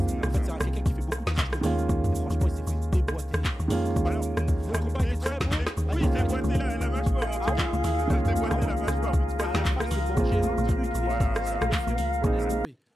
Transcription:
Already playing: C2 D#3 G#3 A#3 C4 F4
0.08 shaker
0.23 C2, cross-stick, shaker
0.34 kick, shaker
0.49 shaker
0.60 C2, cross-stick, shaker
0.75 shaker
0.86 C2, kick, shaker
1.01 shaker
1.12 cross-stick, shaker
1.27 D#2, snare, shaker
1.38 C2, kick, clap, shaker
1.53 cross-stick, shaker
1.61 D#2 D#3 G#3 A#3 C#4, open hi-hat, shaker
1.66 F4
1.78 shaker
1.89 D#2, kick, shaker
2.04 mid tom, shaker
2.15 shaker
2.30 D#2, shaker
2.41 kick, shaker
2.56 shaker
2.67 D#2, shaker
2.82 shaker
2.93 C#2, kick, shaker
3.08 cross-stick, shaker
3.19 shaker
3.34 D#2, cross-stick, shaker
3.44 kick, clap, shaker
3.60 D#2, shaker
3.68 F2 D#3 G#3 A#3 C#4, open hi-hat, shaker
3.73 F4
3.85 shaker
3.96 D#2, kick, shaker
4.11 shaker
4.22 shaker
4.37 D#2, cross-stick, shaker
4.48 kick, shaker
4.63 shaker
4.74 D#2, cross-stick, shaker
4.89 shaker
5.00 D#2, kick, shaker
5.15 shaker
5.26 cross-stick, shaker
5.41 F2, kick, snare, shaker
5.51 D#2, kick, clap, shaker
5.67 cross-stick, snare, shaker
5.77 D#2, shaker
5.92 C#2, shaker
6.01 C#2 D#3 G#3 A#3 C#4 F4 G#4 A#4 F5, kick, shaker
6.06 F4
6.18 mid tom, shaker
6.29 high conga, shaker
6.44 C#2, high conga, shaker
6.55 kick, low conga, shaker
6.70 high conga, shaker
6.81 C#2, shaker
6.96 high conga, shaker
7.06 A#1, kick, shaker
7.22 cross-stick, shaker
7.32 shaker
7.47 C#2, cross-stick, high conga, shaker
7.58 kick, clap, low conga, shaker
7.73 C#2, high conga, shaker
7.84 D#2, open hi-hat, high conga, low conga, shaker
7.99 shaker
8.08 C#2 D#3 G#3 A#3 C#4, kick, shaker
8.13 F4
8.25 mid tom, shaker
8.36 high conga, shaker
8.51 C#2, cross-stick, high conga, shaker
8.62 kick, low conga, shaker
8.77 high conga, shaker
8.88 C#2, cross-stick, shaker
9.03 high conga, shaker
9.13 C#2, kick, shaker
9.29 shaker
9.39 cross-stick, shaker
9.54 D#2, snare, high conga, shaker
9.65 C#2, kick, clap, low conga, shaker
9.80 cross-stick, high conga, shaker
9.91 C#2, open hi-hat, high conga, low conga, shaker
10.06 shaker
10.15 A#1 C#3 G#3 A#3 C4 F5, kick, shaker
10.19 F4
10.32 mid tom, shaker
10.43 high conga, shaker
10.58 A#1, high conga, shaker
10.69 kick, low conga, shaker
10.83 high conga, shaker
10.95 A#1, shaker
11.10 high conga, shaker
11.20 G#1, kick, shaker
11.36 cross-stick, shaker
11.46 shaker
11.61 A#1, cross-stick, high conga, shaker
11.72 kick, clap, low conga, shaker
11.87 A#1, high conga, shaker
11.98 C#2, open hi-hat, high conga, low conga, shaker
12.13 shaker
12.21 A#1 C#3 G#3 A#3 C4, kick, shaker
12.26 D#4
12.39 shaker
12.50 high conga, shaker

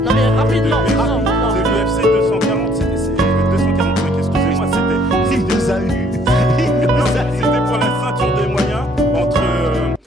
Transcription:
Already playing: B2 E3 B3 E4 G#4
0.10 A1 A2 C#3 A3 C#5, kick, shaker
0.49 E4, shaker
0.71 A1 B4, snare
0.87 A1 C#4, snare, clap, shaker
1.26 E4 A4, shaker
1.50 shaker
1.65 C#4 B4, shaker
2.02 B1 A4 C#5, shaker
2.42 C#4, snare, clap, shaker
2.81 E1 E4, kick, shaker
3.03 shaker
3.19 F#1 F#2 F#3 A#3 C#5, kick, shaker
3.57 C#4, shaker
3.80 F#1 A#4, snare, shaker
3.96 F#1 A#3, snare, clap, shaker
4.35 C#4 F#4, kick, shaker
4.73 A#3 A#4, shaker
5.11 G#1 F#4 C#5, shaker
5.35 shaker
5.50 A#3, snare, clap, shaker
5.89 A#1 C#4, kick, shaker
6.12 shaker
6.27 B1 B2 B3 D4 F#4 C#5, kick, shaker
6.67 D4, shaker
6.88 B1 B4
7.04 B1 B3, snare, clap, shaker
7.43 D4 A4, shaker
7.67 shaker
7.82 B3 B4, shaker
8.20 C#2 F#4 C#5, shaker
8.58 B3, snare, clap, shaker
8.98 A1 D4, kick, shaker
9.36 B1 B2 E3 G#3 E4 C#5, kick, shaker
9.74 E4, shaker

